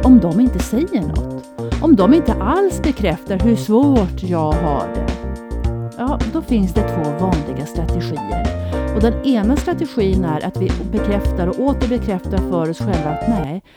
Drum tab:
HH |x-xx--xxxxxx-xxx|x-xx-xxxxxxx-xox|xxxx--xxx-xx-xxx|x-xx-xxxxxxx-xxx|
CP |----x-------x---|----x-------x---|----x-------x---|----x-------x---|
SD |----o-------o---|----o-------o---|----o-------o---|----o-------o---|
BD |o---o---o---o---|o---o---o---o---|o---o---o---o---|o---o---o---o---|

HH |x-xx--xxxxxx-xxx|xxxx-xxxxxxx--ox|
CP |----x-------x---|----x-------x---|
SD |----o-------o---|----o-------o---|
BD |o---o---o---o---|o---o---o---o---|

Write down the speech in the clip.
om de inte säger något? Om de inte alls bekräftar hur svårt jag har det, ja, då finns det två vanliga strategier. Och den ena strategin är att vi bekräftar och återbekräftar för oss själva att nej,